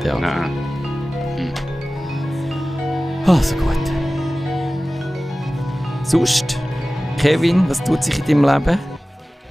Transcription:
Already playing: bass clarinet C#2, harp C#3 F3 G#3, french horn F4, violin section F4 B4
0.01 harp D#3, marimba G#4
0.15 grand piano G#4, marimba C#5
0.29 harp F3, grand piano G#5
0.43 harp C#3, marimba C#4
0.57 grand piano B4
0.84 marimba D#4, grand piano G#5
1.12 marimba B4, grand piano F5
1.27 grand piano G#5
1.40 harp G#3
1.54 grand piano C#5
1.68 harp D#3, marimba G#4
1.81 grand piano G#4, marimba C#5
1.95 bass clarinet F#2, harp E3, french horn E4, violin section E4 A#4, grand piano A#5
2.09 harp C#3, marimba C#4
2.23 grand piano C#5
2.51 marimba D#4, grand piano A#5
2.79 marimba A#4, grand piano F#5
2.93 grand piano A#5
3.07 harp F#3
3.21 grand piano D#5
3.34 harp A#2, marimba F#4
3.48 grand piano A#4, marimba C#5
3.62 harp E3, grand piano A#5
3.76 harp C#3, marimba C#4
3.90 grand piano C#5
4.18 marimba D#4, grand piano A#5
4.46 marimba A#4, grand piano F#5
4.60 grand piano A#5
4.73 harp F#3
4.88 grand piano D#5
5.01 harp D#3, marimba F#4
5.15 grand piano A#4, marimba C#5
5.29 bass clarinet B2, harp F#3, french horn D#4, violin section D#4 B4, grand piano G#5
5.42 harp C#3, marimba C#4
5.57 grand piano B4
5.85 marimba D#4, grand piano G#5
6.12 marimba B4, grand piano F#5
6.27 grand piano G#5
6.40 harp G#3, marimba C#5
6.54 grand piano C#5
6.67 harp D#3, marimba G#4
6.82 grand piano G#4, marimba C#5
6.95 harp F#3, grand piano G#5
7.09 harp C#3, marimba C#4
7.24 grand piano B4
7.51 marimba D#4, grand piano G#5
7.79 marimba B4, grand piano F#5
7.93 grand piano G#5
8.06 harp G#3, marimba C#5
8.21 grand piano C#5
8.34 harp D#3, marimba G#4
8.48 grand piano G#4, marimba C#5
8.62 bass clarinet G#2, harp F#3, french horn F#4, violin section F#4 B4, grand piano G#5
8.76 harp C#3, marimba C#4
8.90 grand piano B4

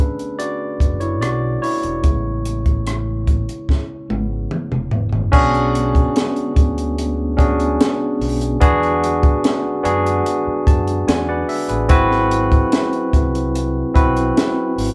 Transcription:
Already playing: tine electric piano D3 A3 B3 C#4 D4 G#4 A4 B4
0.19 closed hi-hat
0.39 tine electric piano F#4 D5, closed hi-hat
0.80 fingered electric bass F#1, kick, closed hi-hat
1.00 tine electric piano E4 C#5, closed hi-hat
1.21 fingered electric bass B1, tine electric piano F#4 D5, cross-stick, closed hi-hat
1.62 tine electric piano E4 C#5, open hi-hat
1.83 fingered electric bass E1, closed hi-hat
2.03 fingered electric bass A1, tine electric piano C#3 G#3 B3, kick, closed hi-hat
2.45 closed hi-hat
2.66 kick, closed hi-hat
2.87 cross-stick, closed hi-hat
3.27 kick, closed hi-hat
3.49 closed hi-hat
3.69 kick, snare
4.09 fingered electric bass G#1, tine electric piano C#3 G#3 B3, high tom
4.51 mid tom
4.71 fingered electric bass E1, mid tom
4.91 fingered electric bass E1, floor tom
5.13 fingered electric bass F#1, floor tom
5.32 fingered electric bass B1, tonewheel organ D3 G#3 B3, tine electric piano C#4 D4 F#4 G#4, kick, crash
5.55 closed hi-hat
5.75 closed hi-hat
5.95 kick, closed hi-hat
6.16 snare, closed hi-hat
6.36 closed hi-hat
6.56 fingered electric bass D2, kick, closed hi-hat
6.78 closed hi-hat
6.98 closed hi-hat
7.37 tine electric piano C#4 D4 F#4 G#4, kick, closed hi-hat
7.60 closed hi-hat
7.81 snare, closed hi-hat
8.21 fingered electric bass B1, open hi-hat
8.41 closed hi-hat
8.60 fingered electric bass E2, tonewheel organ D3 G#3 F#4, tine electric piano B3 D4 F#4 G#4, kick, closed hi-hat
8.83 closed hi-hat
9.04 closed hi-hat
9.23 kick, closed hi-hat
9.44 snare, closed hi-hat
9.83 fingered electric bass F#2, tine electric piano B3 D4 F#4 G#4, closed hi-hat
10.06 closed hi-hat
10.26 closed hi-hat
10.47 muted fingered electric bass stroke
10.67 fingered electric bass F#2, tine electric piano A5, kick, closed hi-hat
10.87 closed hi-hat
11.08 fingered electric bass E2, tine electric piano D5 F#5 G#5, snare, closed hi-hat
11.29 tine electric piano B4 D5 F#5
11.49 tine electric piano E5, open hi-hat
11.69 fingered electric bass A1, tine electric piano G#4 B4, closed hi-hat
11.89 fingered electric bass G#1, tonewheel organ F#3 C4 E4, tine electric piano C4 E4 F#4 B4, kick, closed hi-hat
12.11 snare
12.31 closed hi-hat
12.52 kick, closed hi-hat
12.72 snare, closed hi-hat
12.93 closed hi-hat
13.13 fingered electric bass C2, kick, closed hi-hat
13.35 closed hi-hat
13.55 closed hi-hat
13.94 fingered electric bass B1, tine electric piano C4 E4 F#4 B4, kick, closed hi-hat
14.16 closed hi-hat
14.37 snare, closed hi-hat
14.78 fingered electric bass G#1, open hi-hat

